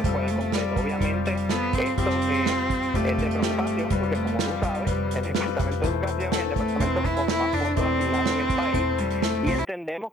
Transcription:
<<
  \new Staff \with { instrumentName = "Grand piano" } { \time 4/4 \key f \lydian \tempo 4 = 124 <g c' f' a'>4 <g c' f' d''>4 <g c' f' c''>4 <g c' f' a'>4 | <g c' f' g'>4 <g c' f' c''>4 <g c' f' g'>4 <g c' f' g'>4 | <g c' f' b'>4 <g c' f' c''>4 <g c' f' b'>4 <g c' f' b'>4 | <a c' e' c''>4 <a b c' e' a'>4 <a c' e' b'>4 <a c' e' a'>4 |
<a c' e' d''>4 <a c' e' b'>4 <a c' e' c''>4 <a c' e' a'>4 | }
  \new Staff \with { instrumentName = "Grand piano" } { \clef bass \time 4/4 \key f \lydian r1 | r1 | r1 | e4. r2 r8 |
e4. r2 r8 | }
  \new Staff \with { instrumentName = "Cello" } { \time 4/4 \key f \lydian g8 a8 g4. g8 b8 c'8 | c'2 a2 | g8 a8 g2~ g8 r8 | r4. a8 c'8 e'8 e'8 d'8 |
c'2~ c'8 g8 a8 c'16 e'16 | }
  \new Staff \with { instrumentName = "Picked electric bass" } { \clef bass \time 4/4 \key f \lydian f,,2 f,,4. g,,8 | f,,2 f,,4. g,,8 | f,,2 f,,4. f,,8 | e,,2 e,,4. f,,8 |
e,,2 e,,4. c,8 | }
  \new DrumStaff \with { instrumentName = "Drums" } \drummode { \time 4/4 <hh bd>8 hh16 hh16 sn8 <hh bd>16 hh16 <hh bd>8 hh16 hh16 sn8 <hh bd>16 hh16 | <hh bd>16 <hh sn>16 hh16 hh16 sn16 hh16 <hh bd>16 hh16 <hh bd>16 hh16 <hh bd>16 hh16 sn8 hh16 hh16 | <hh bd>16 hh16 hh16 hh16 sn16 hh16 <hh bd>16 hh16 <hh bd>8 hh16 hh16 sn16 hh16 <hh bd>16 hh16 | <hh bd>8 hh16 hh16 sn8 <hh bd>16 hh16 <hh bd>8 <hh bd>16 hh16 sn8 hho16 hh16 |
<hh bd>8 hh16 hh16 sn16 hh16 <hh bd>16 hh16 <hh bd>8 hh16 hh16 sn16 hh16 <hho bd>16 hh16 | }
>>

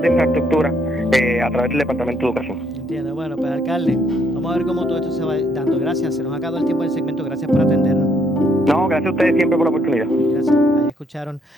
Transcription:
\new Staff \with { instrumentName = "Felt piano" } { \time 4/4 \key a \minor \tempo 4 = 66 << { c''2. r8 c'8 | \key c \major e'8. f'8. g'8 e'4 d'4 | c'4 d'4 e'4. d'8 | } \\ { <e, c' e'>8 e8 a4 c'4 e'4 | <c, c>4 <c' g' e''>4 <c' e' g'>4 <c' e' g'>4 | <g,, g,>4 <c' e' g'>4 <c' e' g'>4 <c' e' g'>4 | } >> }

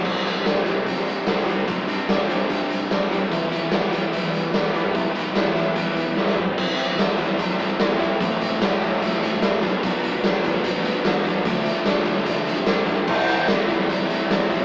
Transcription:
<<
  \new Staff \with { instrumentName = "Overdriven electric guitar" } { \time 4/4 \key c \major \tempo 4 = 148 <c g c' d'>8 <g c' d'>8 <c g c' d'>8 <g c' d'>4. <c g c' d'>8 <g c' d'>8 | <c g c' d'>8 <g c' d'>8 <c g c' d'>8 <g c' d'>4. <c g c' d'>8 <g c' d'>8 | <e g b e'>8 <g b e'>8 <e g b e'>8 <g b e'>4. <e g b e'>8 <g b e'>8 | <e g b e'>8 <g b e'>8 <e g b e'>8 <g b e'>4. <e g b e'>8 <g b e'>8 |
<c g c' e'>4 <c g c' e'>8 <g c' e'>8 <c g c' e'>4 <c g c' e'>8 <g c' e'>8 | <a, e a c' e'>4 <e a c' e'>8 <a c' e'>8 <a, e a c' e'>4 <e a c' e'>8 <b, f b d'>8 | <b, f b d'>4 <b, f b d'>8 <f b d'>8 <b, f b d'>4 <b, f b d'>8 <f b d'>8 | <d f a d'>4 <d f a d'>8 <f a d'>8 <d f a d'>4 <d f a d'>8 <f a d'>8 |
<c g c' e'>4 <c g c' e'>8 <g c' e'>8 <c g c' e'>4 <c g c' e'>8 <g c' e'>8 | }
  \new Staff \with { instrumentName = "Fingered electric bass" } { \clef bass \time 4/4 \key c \major c,8. c8. c8 r16 c8. c8 r16 d,16~ | d,8 g,8. c8. c8. c,8 r16 g,16 r16 | e,8. e8. e8 r16 e8. e8 r16 g,16~ | g,8 b,,8. e8. e8. e,8 r16 b,,16 r16 |
c,8. e,8 r16 e,8 r16 a,,8 r16 e,8 r16 b,,16 | a,,8. a,,8 r16 a,8 r16 a,8 g,8. b,,8 | b,,8. d,8 r16 d,8 r16 a,,8 r16 e,8 r16 f,16 | d,8. d,8 r16 d8 r16 d8 c8. b,,8 |
c,8. e,8 r16 e,8 r16 a,,8 r16 e,8 r16 e,16 | }
  \new DrumStaff \with { instrumentName = "Drums" } \drummode { \time 4/4 <cymc bd>8 hh8 <hh sn tamb>8 hh8 <hh bd>16 sn16 hh8 <hh bd sn tamb>8 hh8 | <hh bd>8 hh8 <hh sn tamb>8 hh8 <hh bd>8 hh8 <hh bd sn tamb>8 hh8 | <hh bd>8 hh8 <hh sn tamb>8 hh8 <hh bd>16 sn16 hh8 <hh bd sn tamb>8 hh8 | <hh bd>8 hh8 <hh sn tamb>8 hh8 <hh bd>8 hh8 sn16 sn16 toml16 tomfh16 |
<cymc bd>8 hh8 <hh sn tamb>8 <hh bd>16 sn16 <hh bd>16 sn16 hh8 <hh sn tamb>8 <hh bd>8 | <hh bd>8 hh8 <hh sn tamb>8 <hh bd>16 sn16 <hh bd>16 sn16 hh8 <hh sn tamb>8 <hh bd>8 | <hh bd>8 hh8 <hh sn tamb>8 <hh bd>8 <hh bd>16 sn16 hh8 <hh sn tamb>8 <hh bd>8 | <hh bd>8 hh8 <hh sn tamb>8 <hh bd>16 sn16 <hh bd>8 hh8 <hh sn tamb>8 <hh bd>8 |
<cymc bd>8 hh8 <hh sn tamb>8 <hh bd>16 sn16 <hh bd>16 sn16 hh8 <hh sn tamb>8 <hh bd>8 | }
>>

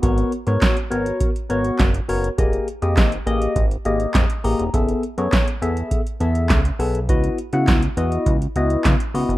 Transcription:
<<
  \new Staff \with { instrumentName = "Tine electric piano" } { \time 4/4 \key gis \phrygian \tempo 4 = 102 << { r1 | r2. ees''8 bes''8 | r1 | r1 | } \\ { <b fis' ais' cis''>8 r16 <b fis' ais' cis''>8 r16 <b fis' ais' cis''>8. r16 <b fis' ais' cis''>8. r16 <b fis' ais' cis''>16 r16 | <bes g' aes' ees''>8 r16 <bes g' aes' ees''>8 r16 <bes g' aes' ees''>8. r16 <bes g' aes' ees''>8. r16 <bes g' aes' ees''>16 r16 | <b gis' a' e''>8 r16 <b gis' a' cis''>8 r16 <b gis' a' e''>8. r16 <b gis' a' e''>8. r16 <b gis' a' e''>16 r16 | <b e' fis' dis''>8 r16 <b e' fis' fis''>8 r16 <b e' fis' dis''>8. r16 <b e' fis' dis''>8. r16 <b e' fis' dis''>16 r16 | } >> }
  \new Staff \with { instrumentName = "Analog synth bass" } { \clef bass \time 4/4 \key gis \phrygian gis,,8 r16 gis,16 r8 gis,,8 r8 gis,,8 fis,,8 fis,,8 | f,,8 r16 f,16 aes,,8 a,,8 aes,,8 aes,,8 f,16 r16 a,,16 ees,,16 | fis,,8 r16 fis,16 r8 e,8 r8 e,8 cis,8 b,,8 | cis,8 r16 cis16 cis,8 e,8 cis,8 cis,8 cis16 r16 cis,16 fis,,16 | }
  \new DrumStaff \with { instrumentName = "Drums" } \drummode { \time 4/4 <hh bd>16 hh16 hh16 hh16 <hc hh bd sn>16 hh16 hh16 hh16 <hh bd>16 hh16 hh16 hh16 <hc hh bd sn>16 hh16 hho16 hh16 | <hh bd>16 hh16 hh16 hh16 <hc hh bd sn>16 hh16 hh16 hh16 <hh bd>16 hh16 hh16 hh16 <hc hh bd sn>16 hh16 hho16 hh16 | <hh bd>16 hh16 hh16 hh16 <hc hh bd sn>16 hh16 hh16 hh16 <hh bd>16 hh16 hh16 hh16 <hc hh bd sn>16 hh16 hho16 hh16 | <hh bd>16 hh16 hh16 hh16 <hc hh bd sn>16 hh16 hh16 hh16 <hh bd>16 hh16 hh16 hh16 <hc hh bd sn>16 hh16 hho16 hh16 | }
>>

